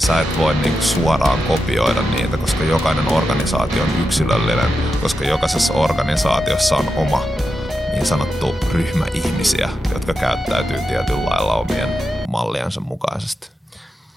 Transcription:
Already playing: B3 F#4 C#5
0.02 B0 B1 F#2 B2, kick, crash
0.34 ride
0.64 A1 A2 E3 A3, snare, ride
0.95 B0 B1 F#2, ride
1.24 B0 B1 F#2 B2, kick, ride
1.56 B0 B1 F#2, ride
1.86 D1 D2 A2 D3, snare, ride
2.17 B0 B1 F#2, ride
2.47 B0 B1 F#2 B2, kick, ride
2.79 ride
3.08 A1 A2 E3 A3, snare, ride
3.39 B0 B1 F#2, ride
3.69 B0 B1 F#2 B2, snare
3.88 snare
4.01 B0 B1 F#2
4.17 high tom
4.31 A1 A2 E3 A3, mid tom
4.62 D1 D2 A2 D3, floor tom
4.78 floor tom
4.93 B0, kick, crash
5.25 B0 F#5, closed hi-hat
5.54 F1 F5, snare, closed hi-hat
5.85 F5, closed hi-hat
6.14 D1 D#5, kick, closed hi-hat
6.48 B0, closed hi-hat
6.76 B0 D#5, snare, closed hi-hat
7.08 C#5, closed hi-hat
7.38 B0 B4, kick, closed hi-hat
7.69 B0 D#5, closed hi-hat
8.00 F1 C5, snare, closed hi-hat
8.30 B4, closed hi-hat
8.62 D1, kick, closed hi-hat
8.93 B0, closed hi-hat
9.23 B0, snare, closed hi-hat
9.54 closed hi-hat
9.85 B0, kick, closed hi-hat
10.15 B0 F#5, closed hi-hat
10.46 F1 F5, snare, closed hi-hat
10.74 F#5, closed hi-hat
11.08 D1, kick, closed hi-hat
11.39 B0, closed hi-hat
11.68 B0 D#5, snare, closed hi-hat
12.00 D#5, closed hi-hat

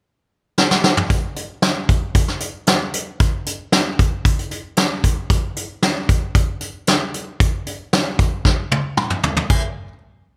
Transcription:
0.58 snare
0.71 snare
0.84 snare
0.97 mid tom
1.10 kick, closed hi-hat
1.36 closed hi-hat
1.62 snare, closed hi-hat
1.89 kick, closed hi-hat
2.15 kick, closed hi-hat
2.28 snare
2.40 closed hi-hat
2.67 snare, closed hi-hat
2.94 closed hi-hat
3.20 kick, closed hi-hat
3.46 closed hi-hat
3.72 snare, closed hi-hat
3.99 kick, closed hi-hat
4.25 kick, closed hi-hat
4.39 closed hi-hat
4.51 closed hi-hat
4.77 snare, closed hi-hat
5.04 kick, closed hi-hat
5.30 kick, closed hi-hat
5.56 closed hi-hat
5.83 snare, closed hi-hat
6.09 kick, closed hi-hat
6.35 kick, closed hi-hat
6.61 closed hi-hat
6.87 snare, closed hi-hat
7.14 closed hi-hat
7.40 kick, closed hi-hat
7.67 closed hi-hat
7.93 snare, closed hi-hat
8.19 kick, closed hi-hat
8.45 kick, snare
8.71 high tom
8.97 mid tom
9.10 mid tom
9.23 floor tom
9.37 floor tom
9.50 kick, crash

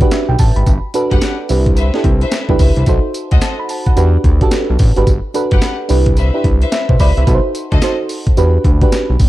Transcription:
Already playing: F#4 G4 B4
0.00 D4 F#4 G4 B4, kick, closed hi-hat
0.11 E5, snare, clap, closed hi-hat, tambourine
0.29 B1 G5
0.39 A1 A5, kick, open hi-hat, tambourine
0.56 G#1 B5, closed hi-hat
0.66 G1, kick, closed hi-hat, tambourine
0.94 D4 F#4 A4 B4, closed hi-hat, tambourine
1.11 G1 G4 B4 F#5, kick, closed hi-hat
1.21 snare, clap, closed hi-hat, tambourine
1.49 C2 D4 E4 G4 B4, open hi-hat, tambourine
1.66 kick, closed hi-hat
1.77 B4 C5 E5, closed hi-hat, tambourine
1.94 D4 E4 G4 A4, snare
2.04 C2, kick, closed hi-hat
2.21 B4 C5 E5, closed hi-hat
2.31 snare, clap, closed hi-hat, tambourine
2.49 B1 D4 E4 G4 B4, kick
2.59 C#2 B4 C5 E5, kick, open hi-hat, tambourine
2.76 C2, closed hi-hat
2.86 B1 D#4 F#4 A4 C5, kick, closed hi-hat, tambourine
3.14 closed hi-hat, tambourine
3.31 D2 A4 C5 D#5 F#5, kick, closed hi-hat
3.41 A5, snare, clap, closed hi-hat, tambourine
3.59 B5
3.69 A5, open hi-hat, tambourine
3.86 F#5, kick, closed hi-hat
3.96 E2 D4 F#4 G4 B4, closed hi-hat, tambourine
4.24 D2, kick, closed hi-hat
4.41 D4 F#4 G4 A4, kick, closed hi-hat
4.51 snare, clap, closed hi-hat, tambourine
4.70 B1
4.79 A1, kick, open hi-hat, tambourine
4.96 G#1 D4 F#4 G4 B4, closed hi-hat
5.07 G1, kick, closed hi-hat, tambourine
5.34 D4 F#4 A4 B4, closed hi-hat, tambourine
5.51 G1 G4 B4 F#5, kick, closed hi-hat
5.61 snare, clap, closed hi-hat, tambourine
5.89 C2 D4 E4 G4 B4, open hi-hat, tambourine
6.06 kick, closed hi-hat
6.17 B4 C5 E5, closed hi-hat, tambourine
6.34 D4 E4 G4 B4
6.44 C2, kick, closed hi-hat
6.61 B4 C5 E5, closed hi-hat
6.72 E5, snare, clap, closed hi-hat, tambourine
6.89 B1 C5, kick
6.99 C#2 B4 C5 D5 E5 B5, kick, open hi-hat, tambourine
7.17 C2 E5, closed hi-hat
7.27 B1 D#4 F#4 A4 B4, kick, closed hi-hat, tambourine
7.34 C5
7.55 closed hi-hat, tambourine
7.71 D2 A4 C5 D#5, kick, closed hi-hat
7.82 D#4 F#4 A4 C5, snare, clap, closed hi-hat, tambourine
8.09 open hi-hat, tambourine
8.27 kick, closed hi-hat
8.37 E2 D4 F#4 G4 B4, closed hi-hat, tambourine
8.64 D2, kick, closed hi-hat
8.81 D4 F#4 G4 B4, kick, closed hi-hat
8.92 snare, clap, closed hi-hat, tambourine
9.10 B1
9.19 A1, kick, open hi-hat, tambourine

